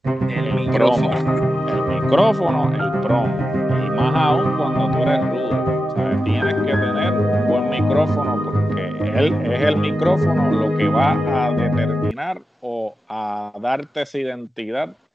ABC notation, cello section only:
X:1
M:5/4
L:1/16
Q:1/4=99
K:Ab
V:1 name="Cello section" clef=bass
C, C, C, C, C, z C, C, C, C, z C, C, C, C, z C, C, z C, | C, C, C, C, C, z C, C, C, C, z C, C, C, C, z C, C, z C, | A,, A,, A,, A,, A,, z A,, A,, A,, A,, z A,, A,, A,, A,, z A,, A,, z A,, | A,, A,, A,, A,, A,, z A,, A,, A,, A,, z A,, A,, A,, A,, z A,, A,, z A,, |]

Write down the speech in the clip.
el, promo, el micrófono, el promo. Y más aún cuando tú eres rudo. Sea, tienes que tener un buen micrófono porque él es el micrófono lo que va a determinar o a darte esa identidad